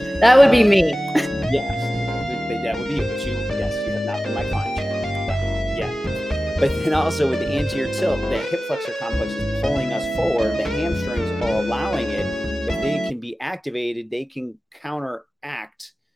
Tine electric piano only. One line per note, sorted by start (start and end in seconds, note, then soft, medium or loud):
0.00 0.38 F#3 medium
0.00 0.38 C#4 medium
0.00 0.39 D4 medium
0.00 0.38 E4 medium
0.00 0.38 A4 medium
0.42 1.14 F#3 medium
0.42 1.14 C#4 medium
0.42 1.14 D4 medium
0.42 1.14 E4 medium
0.42 1.14 A4 medium
1.18 1.44 F#3 medium
1.18 1.44 C#4 medium
1.18 1.44 D4 medium
1.18 1.44 E4 medium
1.18 1.44 A4 medium
1.56 1.81 G#3 medium
1.56 1.80 C4 medium
1.56 1.80 C#4 medium
1.56 1.80 F4 medium
1.56 1.80 A#4 medium
1.82 2.06 G#3 medium
1.82 2.06 C4 medium
1.82 2.06 C#4 medium
1.82 2.06 F4 medium
1.82 2.06 A#4 medium
2.08 2.20 G#3 medium
2.08 2.20 C4 medium
2.08 2.20 C#4 medium
2.08 2.20 F4 medium
2.08 2.21 A#4 medium
2.33 2.94 G3 medium
2.33 2.94 C#4 medium
2.33 2.94 D#4 medium
2.33 2.94 F4 medium
2.33 2.94 A#4 medium
2.98 3.46 G#3 medium
2.98 3.46 C4 soft
2.98 3.46 D#4 medium
2.98 3.46 G4 medium
2.98 3.46 A#4 medium
3.49 4.21 G#3 medium
3.49 4.22 C4 medium
3.49 4.22 D#4 medium
3.49 4.21 G4 medium
3.49 4.21 A#4 medium
4.26 4.52 G#3 medium
4.26 4.52 C4 medium
4.26 4.52 D#4 medium
4.26 4.52 G4 medium
4.26 4.52 A#4 medium
4.65 4.89 A#3 medium
4.65 4.89 C#4 medium
4.65 4.89 F4 medium
4.65 4.89 G4 medium
4.65 4.89 A#4 medium
4.91 5.14 A#3 medium
4.91 5.14 C#4 medium
4.91 5.14 F4 medium
4.91 5.14 G4 medium
4.91 5.14 C#5 medium
5.16 5.29 A#3 medium
5.16 5.29 C#4 medium
5.16 5.29 F4 medium
5.16 5.28 G4 medium
5.16 5.29 A#4 medium
5.42 6.02 G#3 medium
5.42 6.02 C#4 medium
5.42 6.02 E4 medium
5.42 6.02 F#4 medium
5.42 6.02 A#4 medium
6.06 6.54 G#3 medium
6.06 6.54 C4 medium
6.06 6.54 D#4 medium
6.06 6.54 G4 medium
6.06 6.54 A#4 medium
6.57 7.29 G#3 medium
6.57 7.29 C4 medium
6.57 7.29 D#4 medium
6.57 7.29 G4 medium
6.57 7.29 C5 medium
7.33 7.59 G#3 medium
7.33 7.59 C4 medium
7.33 7.59 D#4 medium
7.33 7.59 G4 medium
7.33 7.59 A#4 medium
7.72 7.96 G#3 medium
7.72 7.96 C4 medium
7.72 7.96 E4 medium
7.72 7.96 F#4 medium
7.72 7.96 B4 medium
7.98 8.21 G#3 medium
7.98 8.21 C4 medium
7.98 8.22 E4 medium
7.98 8.22 F#4 medium
7.98 8.22 G#4 medium
8.22 8.35 G#3 medium
8.22 8.35 C4 medium
8.22 8.36 E4 medium
8.22 8.36 F#4 medium
8.22 8.36 B4 medium
9.12 9.60 G#3 medium
9.12 9.60 C#4 medium
9.12 9.60 D#4 medium
9.12 9.60 E4 medium
9.12 9.60 B4 medium
9.63 10.35 G#3 medium
9.63 10.36 B3 medium
9.63 10.36 C#4 medium
9.63 10.36 E4 medium
9.63 10.35 B4 medium
10.40 10.64 G#3 medium
10.40 10.64 C#4 medium
10.40 10.64 D#4 medium
10.40 10.64 E4 medium
10.40 10.64 C#5 medium
10.65 11.14 G#3 medium
10.65 11.13 C#4 medium
10.65 11.14 D4 medium
10.65 11.14 F4 medium
10.65 11.14 B4 medium
11.17 11.89 G#3 medium
11.17 11.89 C#4 medium
11.17 11.89 D4 medium
11.17 11.89 F4 medium
11.17 11.89 D5 medium
11.92 12.17 G#3 medium
11.92 12.17 C#4 medium
11.92 12.17 D4 medium
11.92 12.17 F4 medium
11.92 12.17 C#5 medium
12.17 12.66 A3 medium
12.17 12.66 C#4 medium
12.17 12.66 E4 medium
12.17 12.66 F#4 medium
12.17 12.66 G#4 medium
12.69 13.11 A3 medium
12.69 13.11 C#4 medium
12.69 13.11 E4 medium
12.69 13.11 F#4 medium
12.69 13.11 A4 medium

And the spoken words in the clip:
That would um, be me. yes, that would, be, that would be you. But you, yes, you have not been my client yet, but yet. But then also with the anterior tilt, that hip flexor complex is pulling us forward. The hamstrings are allowing it if they can be activated, they can counteract.